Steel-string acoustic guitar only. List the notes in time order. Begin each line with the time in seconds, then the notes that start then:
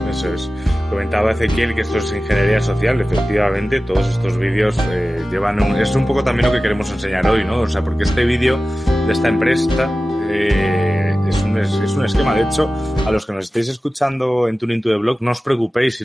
Already playing: D#3 C4 D#4 G4
0.24 C4 D#4 G4
0.65 D#3 A#3 F4 G4
1.48 D#3 A#3 F4 G4
1.89 A#3 F4 G4
2.30 D#3 A#3 F4 G4
3.13 D#3 A#3 F4 G4
3.54 A#3 F4 G4
3.95 A#2 F3 A#3 D4 A#4
4.78 F3 A#3 D4 A#4
5.17 A#3 D4 A#4
5.60 C3 D#3 A#3 C4 G#4
6.40 D#3 A#3 C4 G#4
6.82 A#3 C4 G#4
7.23 D#3 A#3 D#4 G4
8.05 D#3 A#3 D#4 G4
8.45 A#3 D#4 G4
8.86 E3 C4 E4 G4
9.68 E3 C4 E4 G4
10.09 C4 E4 G4
10.49 G2 D3 F3 A#3 D4 G4
11.31 F3 A#3 D4 G4
11.72 F3 A#3 D4 G4
12.14 C3 D#3 A#3 D#4 G4
12.95 D#3 A#3 D#4 G4